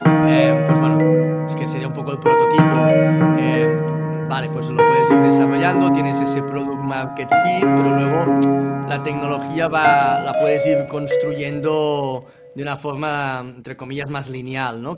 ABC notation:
X:1
M:4/4
L:1/16
Q:"Swing 16ths" 1/4=95
K:Dbmix
V:1 name="Vibraphone"
z e d2 z2 c z8 z | z e d2 z2 B z8 z | z16 | z16 |
z e d2 z2 c z8 z |]
V:2 name="Upright piano" clef=bass
E,4 E,8- E,2 B2 | E,4 E,8- E,2 B2 | D,4 D,8- D,2 f2 | D,4 D,8- D,2 f2 |
z16 |]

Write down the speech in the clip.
eh, pues bueno, es que sería un poco el prototipo. Eh, vale, pues lo puedes ir desarrollando, tienes ese product market fit, pero luego la tecnología va, la puedes ir construyendo de una forma, entre comillas, más lineal, ¿no?